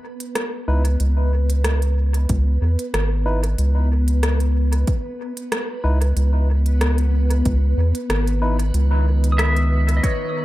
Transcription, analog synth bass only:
0.68 0.97 C#2 medium
1.00 2.26 C#2 medium
2.30 2.58 C#2 loud
2.62 2.77 E2 medium
2.94 3.56 G#1 medium
3.59 4.85 C#2 medium
5.84 6.13 C#2 medium
6.16 7.43 C#2 medium
7.46 7.74 C#2 loud
7.77 7.93 E2 medium
8.10 8.71 G#1 medium
8.74 10.01 C#2 medium

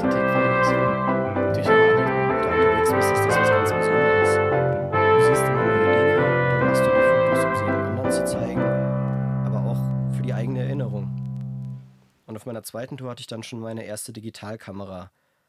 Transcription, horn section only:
0.04 1.22 E4 medium
0.04 1.22 G4 medium
0.04 1.22 C5 loud
1.67 2.44 C4 medium
1.67 2.44 E4 medium
1.67 2.05 A4 loud
2.07 2.29 G4 medium
2.31 2.48 A4 medium
2.49 2.90 C4 medium
2.49 3.26 E4 medium
2.49 2.87 A4 loud
2.91 3.28 B3 medium
2.91 3.28 C4 medium
2.91 3.31 G4 loud
3.30 4.07 D#4 medium
3.30 3.68 F#4 medium
3.30 3.52 C5 loud
3.52 3.69 A4 loud
3.70 4.70 C4 medium
3.70 4.70 F#4 medium
3.70 4.70 A4 loud
4.93 5.55 C4 medium
4.93 5.72 E4 medium
4.93 5.31 A4 loud
5.33 5.56 G4 medium
5.55 6.37 C4 medium
5.55 6.16 F4 medium
5.55 6.17 A4 loud
6.17 6.58 D4 medium
6.17 6.58 F4 medium
6.17 6.61 B4 loud
6.61 8.00 E4 medium
6.61 8.00 G4 medium
6.61 8.04 C5 loud

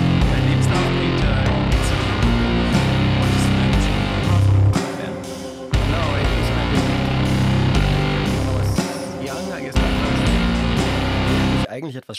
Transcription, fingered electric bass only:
0.00 0.18 F1 loud
0.21 0.68 C1 loud
0.73 1.20 F1 medium
1.22 1.69 C1 medium
1.71 2.19 C1 medium
2.23 2.70 A#1 medium
2.73 3.70 C1 loud
3.73 4.21 G1 medium
4.24 4.71 C1 medium
5.74 6.21 C1 medium
6.25 6.72 A#1 medium
6.76 7.73 C1 loud
7.75 8.23 G1 loud
8.26 8.73 C1 medium
9.76 10.24 C1 medium
10.26 10.74 A#1 medium
10.77 11.65 C1 medium

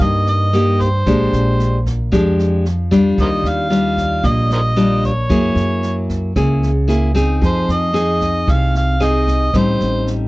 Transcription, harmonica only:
0.03 0.28 D#5 medium
0.29 0.84 D#5 medium
0.82 1.87 C5 medium
3.22 3.28 A#4 medium
3.22 3.29 C5 medium
3.22 3.50 D#5 medium
3.48 4.28 F5 medium
4.26 4.52 D#5 medium
4.53 4.60 A#4 medium
4.53 4.61 C5 medium
4.53 5.01 D#5 medium
5.06 6.06 C#5 medium
7.46 7.73 C5 medium
7.72 8.53 D#5 medium
8.51 8.76 F5 medium
8.77 9.05 F5 medium
9.04 9.59 D#5 medium
9.58 10.09 C5 medium

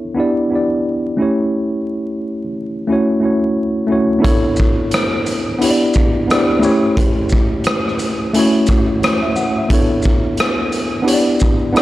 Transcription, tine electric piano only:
0.00 0.15 B3 medium
0.00 0.16 D4 medium
0.00 0.17 E4 medium
0.00 0.17 A4 medium
0.00 0.17 C#5 medium
0.15 0.46 B3 medium
0.15 0.47 D4 medium
0.15 0.48 E4 medium
0.15 0.48 G4 medium
0.20 0.49 D5 medium
0.50 1.12 B3 medium
0.50 1.13 D4 medium
0.50 1.14 E4 medium
0.50 1.14 G4 medium
0.55 1.15 D5 medium
1.17 2.43 A3 medium
1.17 2.43 C#4 medium
1.17 2.44 E4 medium
1.21 2.45 G4 medium
1.21 2.45 C#5 medium
2.87 3.19 A3 medium
2.87 3.20 C#4 medium
2.87 3.20 E4 medium
2.87 3.21 F#4 medium
2.93 3.22 C#5 medium
3.20 3.84 A3 medium
3.20 3.85 C#4 medium
3.20 3.85 E4 medium
3.20 3.86 F#4 medium
3.25 3.87 C#5 medium
3.87 4.20 A3 medium
3.87 4.21 C#4 medium
3.87 4.20 E4 medium
3.91 4.22 F#4 medium
3.91 4.23 C#5 medium
4.19 5.47 B3 medium
4.19 5.48 D4 medium
4.19 5.48 E4 medium
4.23 5.49 A4 medium
4.23 5.50 C#5 loud
5.58 6.22 B3 medium
5.58 6.23 D4 medium
5.58 6.24 E4 medium
5.62 6.24 G4 medium
5.62 5.70 C#5 medium
5.70 6.28 D5 medium
6.28 6.63 B3 medium
6.28 6.63 D4 medium
6.28 6.61 E4 medium
6.32 6.62 G4 medium
6.32 6.65 D5 loud
6.59 7.87 A3 medium
6.59 7.87 C#4 medium
6.59 7.88 E4 medium
6.63 7.89 G4 medium
6.63 7.89 C#5 loud
8.34 8.96 A3 loud
8.34 8.97 C#4 medium
8.34 8.98 E4 medium
8.38 8.98 F#4 medium
8.38 8.99 C#5 loud
9.03 9.22 C#5 medium
9.22 9.35 E5 medium
9.36 9.55 F#5 medium
9.58 9.90 E5 medium
9.69 10.95 B3 medium
9.69 10.95 D4 medium
9.69 10.96 E4 medium
9.69 10.97 A4 medium
9.74 10.97 C#5 medium
11.02 11.67 B3 loud
11.02 11.68 D4 medium
11.02 11.68 E4 medium
11.06 11.69 G4 medium
11.06 11.15 C#5 medium
11.14 11.73 D5 medium
11.72 11.81 B3 medium
11.72 11.81 D4 medium
11.72 11.81 E4 medium
11.72 11.81 G4 medium
11.78 11.81 D5 medium

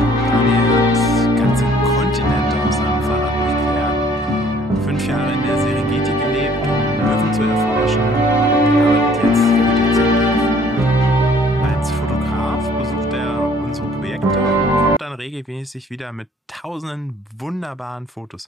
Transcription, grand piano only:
0.00 1.39 A#1 medium
0.33 0.91 A#2 soft
0.69 1.02 G4 soft
0.69 1.02 A#4 soft
1.06 1.44 D4 soft
1.44 2.21 C2 soft
1.82 2.19 G#4 soft
2.24 4.66 D2 soft
2.65 3.31 A2 soft
3.06 3.43 F#4 soft
3.06 3.43 D5 soft
3.47 4.12 D4 soft
3.87 4.25 F#4 soft
3.87 4.25 D5 soft
4.28 4.70 A2 soft
4.70 6.97 G2 soft
5.09 5.71 D3 soft
5.48 5.83 G4 soft
5.48 5.83 D5 soft
5.87 6.48 D4 soft
6.25 6.59 G4 soft
6.25 6.59 D5 soft
6.62 7.00 D3 soft
7.01 9.18 A2 medium
7.38 7.99 A3 soft
7.76 8.10 F#4 soft
7.76 8.10 C5 soft
8.14 8.72 D4 soft
8.51 8.83 F#4 soft
8.51 8.84 C5 soft
8.86 9.22 A3 soft
9.23 10.73 A#2 medium
9.59 10.19 A#3 soft
9.96 10.31 G4 soft
9.96 10.31 A#4 soft
10.35 10.76 D4 soft
10.77 11.61 C2 soft
11.21 11.60 G4 soft
11.21 11.60 D#5 soft
11.62 14.20 D2 soft
12.09 12.79 A2 soft
12.53 12.92 D4 soft
12.53 12.93 D5 soft
12.96 13.65 A3 soft
13.38 13.78 D4 soft
13.38 13.78 D5 soft
13.82 14.24 A2 soft
14.23 14.97 G2 medium
14.63 14.97 D3 soft

